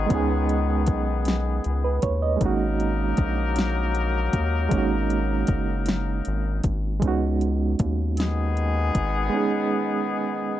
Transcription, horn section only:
0.00 1.99 D#3 medium
0.00 1.99 G#3 medium
0.00 1.99 B3 medium
0.00 1.99 G#4 medium
2.41 6.60 F#3 medium
2.41 6.60 A#3 medium
2.41 6.60 D#4 medium
2.41 6.60 A#4 medium
8.18 10.60 D#3 medium
8.18 10.60 G#3 medium
8.18 10.60 B3 medium
8.18 10.60 G#4 medium

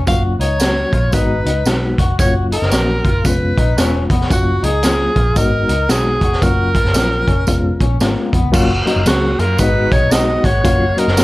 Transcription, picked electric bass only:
0.08 0.35 F#1 loud
0.39 0.84 C#2 medium
0.93 1.10 A#1 medium
1.13 1.41 G#1 medium
1.45 1.62 C#2 medium
1.66 1.93 B1 medium
1.98 2.15 F1 medium
2.19 2.55 F#1 loud
2.62 2.70 F#1 medium
2.73 3.00 A#1 medium
3.05 3.22 F#1 medium
3.25 3.52 F1 loud
3.57 3.74 A#1 medium
3.78 4.05 E1 medium
4.10 4.27 F1 medium
4.31 4.58 F#1 loud
4.63 5.08 C#2 medium
5.16 5.33 A#1 medium
5.36 5.64 G#1 loud
5.69 5.86 C#2 medium
5.89 6.17 B1 medium
6.21 6.38 F1 medium
6.42 6.78 F#1 loud
6.85 6.93 F#1 medium
6.95 7.22 A#1 medium
7.27 7.44 F#1 medium
7.48 7.75 F1 medium
7.80 7.97 A#1 medium
8.01 8.14 G#1 medium
8.33 8.42 F2 medium
8.43 8.52 C#2 medium
8.54 8.81 F#1 loud
8.96 9.05 F#1 medium
9.06 9.34 C#2 loud
9.39 9.56 F#2 medium
9.59 9.86 G#1 loud
9.92 10.36 B1 medium
10.44 10.61 G#1 medium
10.64 10.92 F#1 loud
11.08 11.23 F#1 medium

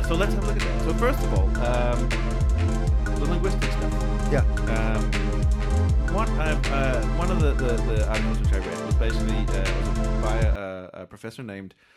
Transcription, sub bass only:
0.04 0.12 F1 loud
0.14 0.21 F1 loud
0.23 0.40 F1 loud
0.42 0.59 F1 loud
0.61 0.78 F1 loud
0.80 0.88 F1 loud
0.90 0.97 F1 loud
0.99 1.16 F1 loud
1.18 1.35 F1 loud
1.36 1.53 F1 loud
1.55 1.63 F1 loud
1.65 1.72 F1 loud
1.74 1.91 F1 loud
1.93 2.10 F1 loud
2.12 2.29 F1 loud
2.31 2.39 F1 loud
2.41 2.51 F1 loud
2.49 2.67 F2 medium
2.68 2.85 F1 loud
2.87 3.04 F1 loud
3.06 3.14 F1 loud
3.16 3.23 F1 medium
3.25 3.42 F1 loud
3.44 3.61 F1 loud
3.63 3.80 F1 loud
3.82 3.90 F1 loud
3.92 3.99 F1 loud
4.00 4.17 F1 loud
4.19 4.36 F1 loud
4.38 4.55 F1 loud
4.57 4.65 F1 medium
4.67 4.74 F1 loud
4.76 4.93 F1 loud
4.95 5.12 F1 medium
5.14 5.31 F1 loud
5.33 5.40 F1 loud
5.43 5.50 F1 loud
5.51 5.72 F1 loud
5.70 5.87 F2 loud
5.89 6.06 F1 loud
6.08 6.16 F1 loud
6.18 6.25 F1 loud
6.27 6.44 F1 loud
6.46 6.63 F1 loud
6.65 6.82 F1 loud
6.83 6.91 F1 loud
6.93 7.01 F1 loud
7.02 7.19 F1 medium
7.21 7.38 F1 loud
7.40 7.57 F1 loud
7.59 7.67 F1 medium
7.69 7.76 F1 loud
7.78 7.95 F1 loud
7.97 8.14 F1 loud
8.15 8.42 F1 loud
8.44 8.52 F1 loud
8.91 9.08 F1 loud
9.10 9.18 F1 loud
9.20 9.27 F1 loud
9.29 9.46 F1 loud
9.47 9.65 F1 medium
9.66 9.83 F1 loud
9.85 9.93 F1 loud
9.95 10.02 F1 loud
10.04 10.21 F1 medium
10.23 10.40 F1 loud
10.42 10.55 F1 loud

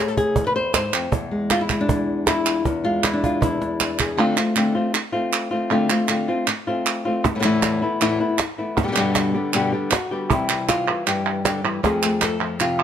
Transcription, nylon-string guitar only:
0.00 0.36 A2 medium
0.00 1.10 A3 medium
0.08 0.17 A4 medium
0.17 0.46 G#4 loud
0.36 0.74 E2 medium
0.47 0.55 B4 loud
0.56 0.74 C5 loud
0.75 0.92 G#2 medium
0.75 1.13 C5 medium
0.93 1.11 F2 medium
1.12 1.88 E2 medium
1.31 1.70 G#3 medium
1.51 1.61 F4 loud
1.61 2.18 E4 medium
1.70 2.63 G#3 soft
1.81 2.66 D4 medium
1.88 2.64 E2 medium
2.28 2.66 E4 medium
2.47 2.83 F4 loud
2.65 3.40 E2 medium
2.84 4.16 G#3 medium
2.84 3.04 F4 medium
3.04 3.42 E4 medium
3.13 3.60 D4 medium
3.24 3.42 F4 medium
3.41 4.18 E2 medium
3.41 4.00 E4 medium
3.61 3.79 D4 soft
3.80 4.16 D4 soft
4.00 4.17 G#4 soft
4.17 4.36 D3 medium
4.17 4.37 A3 medium
4.17 4.37 C4 medium
4.17 4.36 F4 medium
4.37 4.55 A3 soft
4.37 4.55 C4 soft
4.37 4.56 F4 medium
4.56 4.74 D3 medium
4.56 4.75 A3 medium
4.56 4.74 C4 medium
4.56 4.73 F4 medium
4.75 4.93 A3 soft
4.75 4.93 C4 soft
4.75 4.93 F4 medium
4.94 muted nylon-string guitar stroke medium
5.12 5.52 A3 soft
5.12 5.51 C4 soft
5.12 5.50 F4 medium
5.51 5.70 A3 soft
5.51 5.70 C4 soft
5.51 5.70 F4 medium
5.70 5.89 D3 medium
5.70 5.90 A3 medium
5.70 5.90 C4 medium
5.70 5.89 F4 medium
5.90 6.08 A3 soft
5.90 6.09 C4 soft
5.90 6.09 F4 medium
6.08 6.27 D3 medium
6.08 6.28 A3 medium
6.08 6.28 C4 medium
6.08 6.27 F4 medium
6.28 6.47 A3 soft
6.28 6.47 C4 medium
6.28 6.47 F4 medium
6.48 muted nylon-string guitar stroke medium
6.67 7.05 A3 soft
6.67 7.05 C4 medium
6.67 7.04 F4 medium
7.05 7.25 A3 soft
7.05 7.24 C4 soft
7.05 7.24 F4 medium
7.25 muted nylon-string guitar stroke medium
7.35 7.38 A2 medium
7.35 7.38 E3 medium
7.35 7.39 A3 medium
7.35 7.39 B3 medium
7.35 7.39 E4 medium
7.39 7.43 A2 medium
7.39 7.44 E3 medium
7.39 7.44 A3 medium
7.39 7.44 B3 medium
7.39 7.44 E4 medium
7.44 7.81 E2 medium
7.44 7.82 A2 medium
7.44 7.82 E3 medium
7.44 7.82 A3 medium
7.44 7.82 B3 medium
7.44 7.81 E4 medium
7.82 8.00 E3 soft
7.82 8.00 A3 soft
7.82 8.01 B3 medium
7.82 8.00 E4 medium
8.00 8.19 E2 medium
8.00 8.19 A2 medium
8.00 8.19 E3 medium
8.00 8.20 A3 medium
8.00 8.20 B3 medium
8.00 8.19 E4 medium
8.20 8.38 E3 soft
8.20 8.38 A3 soft
8.20 8.38 B3 medium
8.20 8.39 E4 medium
8.39 muted nylon-string guitar stroke medium
8.58 8.78 E3 soft
8.58 8.77 A3 soft
8.58 8.77 B3 soft
8.58 8.77 E4 soft
8.78 muted nylon-string guitar stroke medium
8.83 8.87 B2 medium
8.83 8.87 D3 medium
8.83 8.87 G3 medium
8.83 8.87 B3 medium
8.83 8.88 G4 medium
8.88 8.91 B2 medium
8.88 8.91 D3 medium
8.88 8.92 G3 medium
8.88 8.92 B3 medium
8.88 8.92 G4 medium
8.92 8.96 B2 medium
8.92 8.96 D3 medium
8.92 8.96 G3 medium
8.92 8.96 B3 medium
8.92 8.96 G4 medium
8.96 9.34 G2 medium
8.96 9.34 B2 medium
8.96 9.34 D3 medium
8.96 9.35 G3 medium
8.96 9.34 B3 medium
8.96 9.33 G4 medium
9.34 9.54 D3 soft
9.34 9.54 G3 soft
9.34 9.53 B3 soft
9.34 9.53 G4 medium
9.53 9.72 G2 medium
9.53 9.72 B2 medium
9.53 9.73 D3 medium
9.53 9.73 G3 medium
9.53 9.72 B3 medium
9.53 9.71 G4 medium
9.72 9.91 D3 soft
9.72 9.91 G3 soft
9.72 9.91 B3 medium
9.72 9.91 G4 medium
9.91 10.31 F#4 medium
9.91 muted nylon-string guitar stroke medium
10.11 10.31 D3 soft
10.11 10.30 G3 soft
10.11 10.30 B3 soft
10.11 10.30 G4 soft
10.30 10.88 C3 medium
10.30 10.87 E3 soft
10.30 10.49 G3 medium
10.30 11.83 C4 soft
10.30 10.68 E4 medium
10.51 11.84 G3 soft
10.69 11.07 F4 medium
10.89 11.45 E3 medium
11.07 11.82 G2 medium
11.07 11.44 G4 medium
11.45 11.64 D3 medium
11.45 11.84 G4 medium
11.64 11.83 E3 medium
11.83 12.83 F2 medium
11.83 12.40 F3 soft
11.83 12.03 A3 soft
11.83 12.83 C4 medium
11.83 12.22 G#4 medium
12.04 12.83 A3 soft
12.23 12.60 A4 medium
12.41 12.83 F3 medium
12.60 12.83 C3 medium
12.60 12.83 F4 medium

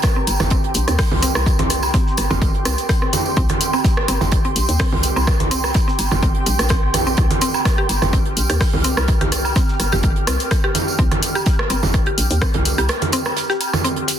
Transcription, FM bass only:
0.27 0.38 G1 medium
0.40 0.72 G1 medium
0.75 0.86 A#1 loud
0.88 0.97 D#2 loud
1.11 1.31 C2 loud
1.35 1.91 C2 medium
2.18 2.28 G1 medium
2.31 2.41 G1 loud
2.42 2.52 G1 loud
2.65 2.76 C2 medium
3.37 3.48 C2 loud
4.08 4.19 G1 medium
4.21 4.53 G1 medium
4.56 4.67 A#1 medium
4.69 4.78 D#2 loud
4.92 5.12 C2 loud
5.16 5.72 C2 medium
5.99 6.09 G1 medium
6.12 6.22 G1 medium
6.23 6.33 G1 loud
6.46 6.57 A#1 loud
6.59 7.15 A#1 medium
7.18 7.28 C2 loud
7.89 8.00 G1 medium
8.02 8.34 G1 medium
8.37 8.48 A#1 medium
8.50 8.59 D#2 loud
8.74 8.93 C2 loud
8.97 9.53 C2 medium
9.80 9.90 G1 medium
9.93 10.03 G1 medium
10.03 10.14 G1 loud
10.27 10.38 C2 medium
10.99 11.09 C2 loud
11.70 11.81 G1 medium
11.83 12.15 G1 medium
12.18 12.28 A#1 medium
12.31 12.40 D#2 loud
12.54 12.74 C2 loud
12.78 12.89 C2 medium

